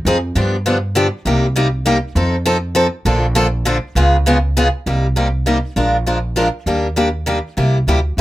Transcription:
0.05 0.31 F2 medium
0.05 0.17 F3 medium
0.05 0.17 C4 medium
0.05 0.17 D#4 loud
0.05 0.17 G#4 loud
0.35 1.07 G2 medium
0.35 0.55 D3 medium
0.35 0.55 F3 medium
0.35 0.55 B3 medium
0.35 0.55 D4 medium
0.35 0.56 G4 medium
0.66 0.76 D3 medium
0.66 0.76 F3 medium
0.66 0.77 B3 medium
0.66 0.77 D4 medium
0.66 0.77 G4 medium
0.95 1.06 D3 medium
0.95 1.06 F3 medium
0.95 1.06 B3 medium
0.95 1.07 D4 loud
0.95 1.07 G4 loud
1.25 1.97 C2 medium
1.25 1.45 C3 medium
1.25 1.45 G3 medium
1.25 1.46 A#3 medium
1.25 1.46 D#4 medium
1.25 1.46 G4 medium
1.56 1.66 C3 medium
1.56 1.67 G3 medium
1.56 1.67 A#3 medium
1.56 1.67 D#4 loud
1.56 1.67 G4 medium
1.86 1.96 C3 medium
1.86 1.96 G3 medium
1.86 1.97 A#3 medium
1.86 1.97 D#4 medium
1.86 1.97 G4 medium
2.15 2.87 F2 medium
2.15 2.35 F3 medium
2.15 2.35 C4 medium
2.15 2.36 D#4 medium
2.15 2.36 A4 medium
2.46 2.56 F3 loud
2.46 2.56 C4 medium
2.46 2.56 D#4 loud
2.46 2.57 A4 loud
2.75 2.86 F3 loud
2.75 2.86 C4 medium
2.75 2.86 D#4 medium
2.75 2.86 A4 loud
3.05 3.77 A#1 loud
3.05 3.25 D3 medium
3.05 3.25 F3 medium
3.05 3.25 A#3 medium
3.05 3.25 D4 medium
3.05 3.25 A4 medium
3.35 3.46 D3 medium
3.35 3.46 F3 medium
3.35 3.46 A#3 medium
3.35 3.46 D4 loud
3.35 3.47 A4 loud
3.65 3.76 D3 medium
3.65 3.76 F3 medium
3.65 3.76 A#3 medium
3.65 3.77 D4 loud
3.65 3.77 A4 loud
3.95 4.67 C#2 loud
3.95 4.15 C#3 medium
3.95 4.16 G#3 medium
3.95 4.16 B3 medium
3.95 4.16 F4 medium
3.95 4.16 G#4 medium
4.26 4.37 C#3 medium
4.26 4.37 G#3 medium
4.26 4.37 B3 loud
4.26 4.37 F4 loud
4.26 4.37 G#4 loud
4.57 4.67 C#3 medium
4.57 4.67 G#3 loud
4.57 4.67 B3 loud
4.57 4.67 F4 loud
4.57 4.67 G#4 loud
4.86 5.58 C2 medium
4.86 5.06 C3 medium
4.86 5.06 G3 medium
4.86 5.06 A#3 medium
4.86 5.06 D#4 medium
4.86 5.06 G4 medium
5.16 5.27 C3 medium
5.16 5.27 G3 medium
5.16 5.27 A#3 medium
5.16 5.27 D#4 medium
5.16 5.27 G4 medium
5.46 5.57 C3 medium
5.46 5.57 G3 medium
5.46 5.57 A#3 medium
5.46 5.57 D#4 medium
5.46 5.57 G4 medium
5.76 6.48 A#1 medium
5.76 5.96 F3 medium
5.76 5.96 G#3 medium
5.76 5.96 D4 medium
5.76 5.96 F4 medium
5.76 5.96 A#4 medium
6.06 6.17 F3 medium
6.06 6.17 G#3 medium
6.06 6.18 D4 medium
6.06 6.17 F4 medium
6.06 6.18 A#4 medium
6.36 6.47 F3 medium
6.36 6.47 G#3 medium
6.36 6.47 D4 medium
6.36 6.47 F4 medium
6.36 6.48 A#4 medium
6.66 7.39 D#2 medium
6.66 6.86 D#3 medium
6.66 6.86 G3 medium
6.66 6.87 A#3 medium
6.66 6.86 D4 medium
6.66 6.87 G4 medium
6.96 7.07 D#3 medium
6.96 7.08 G3 medium
6.96 7.08 A#3 medium
6.96 7.08 D4 medium
6.96 7.08 G4 medium
7.26 7.37 D#3 medium
7.26 7.38 G3 medium
7.26 7.38 A#3 medium
7.26 7.38 D4 medium
7.26 7.38 G4 medium
7.57 7.81 C2 medium
7.57 7.77 C3 medium
7.57 7.77 G3 medium
7.57 7.77 A#3 medium
7.57 7.77 E4 medium
7.57 7.77 G4 medium
7.87 8.13 D2 medium
7.87 7.98 C3 medium
7.87 7.98 G3 medium
7.87 7.99 A#3 medium
7.87 7.99 E4 medium
7.87 7.99 G4 medium
8.17 8.20 E2 medium

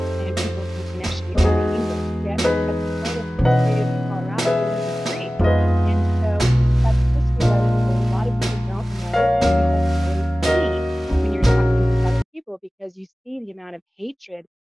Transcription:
0.00 1.02 F2 medium
0.00 1.38 A3 soft
0.00 1.38 C4 soft
0.00 1.37 D#4 soft
0.00 1.38 G4 medium
0.00 1.37 A4 soft
0.00 1.05 C5 medium
0.37 brush sweep soft
0.37 snare soft
0.37 hi-hat pedal soft
1.04 1.35 F2 medium
1.04 snare soft
1.35 3.35 E2 medium
1.35 5.38 G#3 soft
1.35 1.42 B3 soft
1.35 brush sweep soft
1.35 snare soft
1.40 3.37 B3 medium
1.40 2.43 D#4 medium
1.40 5.41 F#4 medium
1.45 2.43 G#4 medium
2.38 brush sweep soft
2.38 snare soft
2.38 hi-hat pedal soft
2.44 4.38 D#4 medium
2.44 4.38 G#4 soft
2.44 3.44 B4 medium
3.05 snare soft
3.38 5.36 B2 medium
3.38 5.41 E3 soft
3.38 5.39 B3 soft
3.38 5.40 C#4 soft
3.38 brush sweep soft
3.45 4.45 B4 medium
3.45 5.39 D#5 medium
3.45 4.38 F#5 medium
4.38 brush sweep soft
4.38 snare soft
4.38 hi-hat pedal soft
4.45 5.39 G#4 medium
4.45 5.39 B4 medium
4.45 5.46 E5 medium
5.05 snare soft
5.39 6.36 F2 medium
5.39 7.39 G#3 soft
5.39 7.41 B3 soft
5.39 7.41 D#4 soft
5.39 7.41 F4 medium
5.39 brush sweep soft
5.44 7.40 G#4 medium
5.44 7.40 B4 medium
5.44 7.39 D#5 medium
6.40 7.37 B1 medium
6.40 brush sweep soft
6.40 snare soft
6.40 hi-hat pedal soft
7.40 9.37 A#1 medium
7.40 9.41 G#3 soft
7.40 9.41 A#3 soft
7.40 9.42 D4 soft
7.40 9.42 F4 soft
7.40 brush sweep soft
7.40 snare soft
8.42 brush sweep soft
8.42 snare soft
8.42 hi-hat pedal soft
9.14 10.46 A#4 medium
9.14 11.09 C#5 medium
9.14 9.42 F5 medium
9.41 11.07 D#2 medium
9.41 12.22 F#3 soft
9.41 12.22 A#3 soft
9.41 11.07 C#4 soft
9.41 12.22 F5 medium
9.41 brush sweep soft
9.41 snare soft
10.43 11.47 D#5 medium
10.43 brush sweep soft
10.43 snare soft
10.43 hi-hat pedal soft
10.47 11.11 F#4 medium
10.47 11.45 A#4 medium
11.09 11.40 D2 medium
11.09 11.47 C#4 soft
11.09 12.22 D#4 soft
11.09 11.47 F#4 soft
11.42 12.22 A#1 medium
11.42 12.22 A#4 medium
11.42 brush sweep soft
11.42 snare soft
11.48 12.22 C#4 soft
11.48 12.22 F#4 medium

